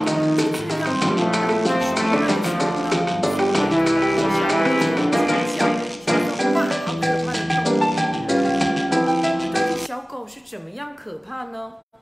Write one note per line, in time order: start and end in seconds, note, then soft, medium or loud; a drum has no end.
0.00 0.49 F1 loud
0.00 0.51 D#3 medium
0.00 0.51 D#4 medium
0.06 0.33 D#3 medium
0.06 0.33 D#4 medium
0.06 0.33 D#5 medium
0.06 high bongo medium
0.06 high conga soft
0.06 high timbale medium
0.06 long guiro medium
0.06 maracas medium
0.23 high conga soft
0.23 maracas soft
0.38 0.64 A3 medium
0.38 0.65 A4 medium
0.38 0.65 A5 medium
0.38 high bongo medium
0.38 high conga loud
0.38 high timbale medium
0.38 short guiro medium
0.38 claves medium
0.38 maracas medium
0.54 0.84 A1 medium
0.54 high bongo soft
0.54 high timbale medium
0.54 short guiro medium
0.54 maracas soft
0.69 0.83 D#3 medium
0.69 0.83 D#4 medium
0.69 0.83 D#5 medium
0.69 high bongo medium
0.69 high conga soft
0.69 long guiro medium
0.69 maracas medium
0.86 1.01 G1 medium
0.86 1.12 C4 medium
0.86 1.12 C5 medium
0.86 1.12 C6 medium
0.86 high bongo soft
0.86 high conga soft
0.86 high timbale medium
0.86 maracas soft
1.01 1.75 A#1 loud
1.01 1.18 G2 medium
1.01 1.17 G3 medium
1.01 high bongo medium
1.01 low bongo medium
1.01 high conga medium
1.01 high timbale medium
1.01 low timbale medium
1.01 short guiro medium
1.01 claves medium
1.01 maracas medium
1.17 1.62 A2 medium
1.17 1.44 F3 medium
1.17 1.62 A3 medium
1.17 1.44 F4 medium
1.17 1.44 F5 medium
1.17 high bongo soft
1.17 high conga medium
1.17 short guiro medium
1.17 maracas soft
1.33 high bongo medium
1.33 high conga soft
1.33 high timbale loud
1.33 long guiro medium
1.33 claves medium
1.33 maracas medium
1.49 1.62 A3 medium
1.49 1.62 A4 medium
1.49 1.63 A5 medium
1.49 high conga soft
1.49 high timbale medium
1.49 maracas soft
1.65 1.95 C3 medium
1.65 1.78 F3 medium
1.65 1.95 C4 loud
1.65 1.78 F4 medium
1.65 1.79 F5 medium
1.65 high bongo medium
1.65 high conga medium
1.65 short guiro medium
1.65 maracas medium
1.80 2.25 F2 medium
1.80 2.07 A3 medium
1.80 2.07 A4 medium
1.80 2.07 A5 medium
1.80 high conga soft
1.80 short guiro medium
1.80 maracas soft
1.96 2.27 A2 medium
1.96 2.26 A3 loud
1.96 high bongo medium
1.96 high conga soft
1.96 low conga medium
1.96 high timbale medium
1.96 long guiro medium
1.96 claves medium
1.96 maracas medium
2.13 2.39 D3 medium
2.13 2.39 D4 medium
2.13 2.39 D5 medium
2.13 high conga soft
2.13 low conga medium
2.13 high timbale medium
2.13 maracas soft
2.28 3.02 D2 loud
2.28 2.36 G2 medium
2.28 2.36 G3 medium
2.28 high bongo medium
2.28 low bongo loud
2.28 high conga medium
2.28 low timbale medium
2.28 short guiro medium
2.28 maracas medium
2.44 2.57 F3 medium
2.44 3.04 F3 medium
2.44 2.58 F4 medium
2.44 3.04 F4 medium
2.44 2.58 F5 medium
2.44 high conga medium
2.44 high timbale medium
2.44 short guiro medium
2.44 claves medium
2.44 maracas soft
2.60 2.86 D3 medium
2.60 2.86 D4 medium
2.60 2.86 D5 medium
2.60 high bongo medium
2.60 high conga soft
2.60 high timbale medium
2.60 long guiro medium
2.60 maracas medium
2.76 high conga soft
2.76 maracas soft
2.91 3.17 F3 medium
2.91 3.17 F4 medium
2.91 3.18 F5 medium
2.91 high bongo medium
2.91 high conga loud
2.91 high timbale medium
2.91 short guiro medium
2.91 claves medium
2.91 maracas medium
3.07 3.51 G1 medium
3.07 high bongo soft
3.07 high timbale medium
3.07 short guiro medium
3.07 maracas soft
3.23 3.36 D3 medium
3.23 3.36 D4 medium
3.23 3.36 D5 medium
3.23 high bongo medium
3.23 high conga soft
3.23 long guiro medium
3.23 maracas medium
3.39 3.65 G3 medium
3.39 3.65 G4 medium
3.39 3.65 G5 medium
3.39 high bongo soft
3.39 high conga soft
3.39 high timbale medium
3.39 maracas soft
3.55 4.28 C2 loud
3.55 3.63 D3 medium
3.55 3.63 D4 medium
3.55 high bongo medium
3.55 low bongo medium
3.55 high conga medium
3.55 high timbale loud
3.55 short guiro medium
3.55 claves medium
3.55 maracas medium
3.70 3.96 E3 medium
3.70 4.15 E3 loud
3.70 3.96 E4 medium
3.70 4.15 E4 medium
3.70 3.96 E5 medium
3.70 high bongo soft
3.70 high conga medium
3.70 short guiro medium
3.70 maracas soft
3.86 high bongo medium
3.86 high conga soft
3.86 high timbale medium
3.86 long guiro medium
3.86 claves medium
3.86 maracas medium
4.01 4.15 G3 medium
4.01 4.15 G4 medium
4.01 4.15 G5 medium
4.01 high conga soft
4.01 high timbale medium
4.01 maracas soft
4.17 4.51 G2 medium
4.17 4.30 E3 medium
4.17 4.50 G3 loud
4.17 4.31 E4 medium
4.17 4.31 E5 medium
4.17 high bongo medium
4.17 high conga medium
4.17 short guiro medium
4.17 maracas medium
4.33 4.78 E2 medium
4.33 4.60 G3 medium
4.33 4.60 G4 medium
4.33 4.60 G5 medium
4.33 high conga soft
4.33 short guiro medium
4.33 maracas soft
4.49 4.97 E3 loud
4.49 4.98 E4 medium
4.49 high bongo medium
4.49 high conga soft
4.49 low conga medium
4.49 high timbale medium
4.49 long guiro medium
4.49 claves medium
4.49 maracas medium
4.65 4.91 C3 medium
4.65 4.91 C4 medium
4.65 4.91 C5 loud
4.65 high conga soft
4.65 low conga medium
4.65 high timbale medium
4.65 maracas soft
4.81 5.11 A#1 loud
4.81 high bongo medium
4.81 low bongo medium
4.81 high conga medium
4.81 short guiro medium
4.81 maracas medium
4.96 5.11 D3 medium
4.96 5.10 D3 medium
4.96 5.10 D4 medium
4.96 5.12 D4 medium
4.96 5.10 D5 medium
4.96 high conga medium
4.96 high timbale medium
4.96 short guiro medium
4.96 claves medium
4.96 maracas soft
5.12 5.24 A#1 loud
5.12 5.20 F3 medium
5.12 5.20 G#3 medium
5.12 5.20 A#3 medium
5.12 5.23 A#3 medium
5.12 5.23 D4 loud
5.12 5.23 F4 medium
5.12 low bongo loud
5.12 high conga loud
5.12 high timbale medium
5.12 long guiro medium
5.12 claves medium
5.12 maracas loud
5.28 5.40 A#1 medium
5.28 5.36 F3 loud
5.28 5.36 G#3 medium
5.28 5.39 A#3 medium
5.28 5.36 A#3 loud
5.28 5.39 D4 medium
5.28 5.39 F4 medium
5.28 low bongo medium
5.28 high conga loud
5.28 high timbale medium
5.28 long guiro loud
5.28 claves loud
5.28 maracas medium
5.60 5.72 A#1 medium
5.60 5.68 F3 medium
5.60 5.68 G#3 medium
5.60 5.68 A#3 medium
5.60 5.70 A#3 loud
5.60 5.71 D4 loud
5.60 5.70 F4 loud
5.60 low bongo loud
5.60 high conga medium
5.60 high timbale loud
5.60 long guiro medium
5.60 claves medium
5.60 maracas medium
6.07 6.19 A#1 loud
6.07 6.16 F3 medium
6.07 6.15 G#3 loud
6.07 6.18 A#3 medium
6.07 6.16 A#3 medium
6.07 6.18 D4 medium
6.07 6.18 F4 loud
6.07 low bongo loud
6.07 high conga loud
6.07 high timbale loud
6.07 long guiro loud
6.07 claves loud
6.07 maracas loud
6.39 6.60 G3 medium
6.39 6.60 B3 soft
6.39 6.60 C4 soft
6.39 6.61 D4 medium
6.39 cowbell loud
6.39 high conga soft
6.39 low agogo loud
6.39 long guiro medium
6.39 claves medium
6.39 maracas medium
6.55 6.70 E5 medium
6.55 high conga soft
6.55 maracas soft
6.71 6.86 D5 medium
6.71 cowbell medium
6.71 high conga medium
6.71 low agogo medium
6.71 short guiro medium
6.71 maracas medium
6.86 7.31 E2 medium
6.86 cowbell medium
6.86 short guiro medium
6.86 maracas soft
7.02 cowbell loud
7.02 high conga soft
7.02 low conga medium
7.02 low agogo loud
7.02 long guiro medium
7.02 claves medium
7.02 maracas medium
7.18 high conga soft
7.18 maracas soft
7.34 8.07 E2 loud
7.34 cowbell medium
7.34 high conga medium
7.34 low agogo medium
7.34 short guiro medium
7.34 maracas medium
7.50 high conga medium
7.50 low agogo loud
7.50 short guiro medium
7.50 claves medium
7.50 maracas soft
7.65 8.10 G3 medium
7.65 8.10 A#3 medium
7.65 8.11 D4 medium
7.65 cowbell loud
7.65 high conga soft
7.65 long guiro medium
7.65 maracas medium
7.81 7.97 A5 loud
7.81 high conga soft
7.81 maracas soft
7.97 8.13 G5 medium
7.97 cowbell medium
7.97 high conga loud
7.97 low agogo loud
7.97 short guiro medium
7.97 claves medium
7.97 maracas medium
8.13 8.43 A1 medium
8.13 short guiro medium
8.13 maracas soft
8.28 8.88 G3 medium
8.28 8.89 C#4 medium
8.28 8.89 F4 medium
8.28 cowbell loud
8.28 high conga soft
8.28 low agogo medium
8.28 long guiro medium
8.28 maracas medium
8.44 8.59 C#2 medium
8.44 high conga soft
8.44 low agogo medium
8.44 maracas soft
8.60 9.34 D2 loud
8.60 cowbell medium
8.60 high conga medium
8.60 low timbale medium
8.60 low agogo loud
8.60 short guiro medium
8.60 claves medium
8.60 maracas medium
8.76 high conga medium
8.76 low agogo medium
8.76 short guiro medium
8.76 maracas soft
8.91 9.86 F3 medium
8.91 9.86 C4 soft
8.91 9.86 E4 medium
8.91 cowbell loud
8.91 low agogo loud
8.91 long guiro medium
8.91 claves medium
8.91 maracas medium
9.07 9.23 G5 medium
9.07 high conga soft
9.07 maracas soft
9.23 9.33 E5 medium
9.23 cowbell medium
9.23 high conga medium
9.23 low agogo medium
9.23 short guiro medium
9.23 maracas medium
9.39 9.83 D2 medium
9.39 cowbell medium
9.39 high conga soft
9.39 short guiro medium
9.39 maracas soft
9.55 cowbell loud
9.55 high conga soft
9.55 low conga medium
9.55 low agogo loud
9.55 long guiro medium
9.55 claves medium
9.55 maracas medium
9.71 high conga soft
9.71 maracas soft